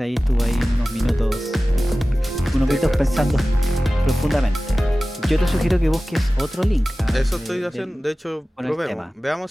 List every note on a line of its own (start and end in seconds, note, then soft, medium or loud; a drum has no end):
0.17 0.51 F1 loud
0.17 5.67 G#3 medium
0.17 5.67 F4 medium
0.17 5.71 F4 loud
0.17 5.67 C5 medium
0.17 kick loud
0.17 closed hi-hat medium
0.17 cabasa soft
0.30 cabasa soft
0.40 open hi-hat loud
0.40 cabasa medium
0.53 0.74 F1 loud
0.53 closed hi-hat medium
0.53 cabasa soft
0.62 kick loud
0.62 snare loud
0.62 closed hi-hat medium
0.62 cabasa soft
0.76 cabasa soft
0.86 open hi-hat loud
0.86 cabasa medium
0.86 high woodblock medium
0.99 1.20 F1 loud
0.99 closed hi-hat medium
0.99 cabasa soft
1.08 1.29 G#4 medium
1.08 5.70 C5 medium
1.08 kick loud
1.08 closed hi-hat medium
1.08 cabasa soft
1.23 cabasa soft
1.32 1.78 A#4 medium
1.32 5.71 G#5 medium
1.32 open hi-hat loud
1.32 cabasa medium
1.32 high woodblock medium
1.46 closed hi-hat medium
1.46 cabasa soft
1.55 kick loud
1.55 snare loud
1.55 closed hi-hat medium
1.55 cabasa soft
1.69 1.90 F1 loud
1.69 cabasa soft
1.78 open hi-hat loud
1.78 cabasa medium
1.92 2.13 F1 loud
1.92 closed hi-hat medium
1.92 cabasa soft
2.01 kick loud
2.01 closed hi-hat medium
2.01 cabasa soft
2.15 cabasa soft
2.24 open hi-hat loud
2.24 cabasa medium
2.38 2.59 F1 loud
2.38 closed hi-hat medium
2.38 cabasa soft
2.47 kick loud
2.47 snare loud
2.47 closed hi-hat medium
2.47 cabasa soft
2.61 cabasa soft
2.70 2.79 C5 medium
2.70 open hi-hat loud
2.70 cabasa medium
2.70 high woodblock medium
2.84 3.05 D#1 medium
2.84 2.90 C5 medium
2.84 closed hi-hat medium
2.84 cabasa soft
2.94 kick loud
2.94 closed hi-hat medium
2.94 cabasa soft
3.07 3.28 G1 loud
3.07 cabasa soft
3.17 open hi-hat loud
3.17 cabasa medium
3.17 high woodblock medium
3.30 3.51 F1 loud
3.30 kick medium
3.30 closed hi-hat medium
3.30 cabasa soft
3.39 kick loud
3.39 snare loud
3.39 closed hi-hat medium
3.39 cabasa soft
3.53 3.74 F1 medium
3.53 cabasa soft
3.63 open hi-hat loud
3.63 cabasa medium
3.76 3.84 F1 medium
3.76 closed hi-hat medium
3.76 cabasa soft
3.86 4.20 F1 loud
3.86 3.98 G#3 loud
3.86 3.98 C4 medium
3.86 3.98 F4 medium
3.86 3.98 C5 loud
3.86 kick loud
3.86 closed hi-hat medium
3.86 cabasa soft
3.99 cabasa soft
4.09 open hi-hat loud
4.09 cabasa medium
4.22 4.43 F1 loud
4.22 closed hi-hat medium
4.22 cabasa soft
4.32 kick loud
4.32 snare loud
4.32 closed hi-hat medium
4.32 cabasa soft
4.46 cabasa soft
4.55 open hi-hat loud
4.55 cabasa medium
4.55 high woodblock medium
4.69 4.90 F1 loud
4.69 closed hi-hat medium
4.69 cabasa soft
4.78 4.91 G#3 medium
4.78 4.91 C4 medium
4.78 4.91 F4 medium
4.78 4.98 G#4 medium
4.78 4.91 D#5 loud
4.78 kick loud
4.78 closed hi-hat medium
4.78 cabasa soft
4.92 cabasa soft
5.01 open hi-hat loud
5.01 cabasa medium
5.01 high woodblock medium
5.15 closed hi-hat medium
5.15 cabasa soft
5.24 kick loud
5.24 snare loud
5.24 closed hi-hat medium
5.24 cabasa soft
5.38 5.59 F1 loud
5.38 5.43 G#3 medium
5.38 5.43 C4 medium
5.38 5.43 F4 medium
5.38 5.43 C5 loud
5.38 cabasa soft
5.47 open hi-hat loud
5.47 cabasa medium
5.61 5.69 F1 loud
5.61 closed hi-hat medium
5.61 cabasa soft
5.70 kick loud
5.70 closed hi-hat medium
5.70 cabasa soft
5.84 cabasa soft
5.94 open hi-hat loud
5.94 cabasa medium
6.07 closed hi-hat medium
6.07 cabasa soft
6.16 kick loud
6.16 snare loud
6.16 closed hi-hat soft
6.16 cabasa soft
6.30 cabasa soft
6.40 open hi-hat loud
6.40 cabasa medium
6.40 high woodblock medium
6.53 closed hi-hat medium
6.53 cabasa soft
6.63 kick loud
6.63 closed hi-hat medium
6.63 cabasa soft
6.76 cabasa soft
6.86 open hi-hat loud
6.86 cabasa medium
6.86 high woodblock medium
6.99 kick medium
6.99 closed hi-hat medium
6.99 cabasa soft
7.09 kick loud
7.09 snare loud
7.09 closed hi-hat medium
7.09 cabasa soft
7.23 cabasa soft
7.32 open hi-hat loud
7.32 cabasa medium
7.46 closed hi-hat medium
7.46 cabasa soft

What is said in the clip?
ahí estuvo ahí unos minutos unos minutos pensando profundamente. Yo te sugiero que busques otro link. ah, Eso estoy de- haciendo. De hecho, lo vemos. tema. Veamos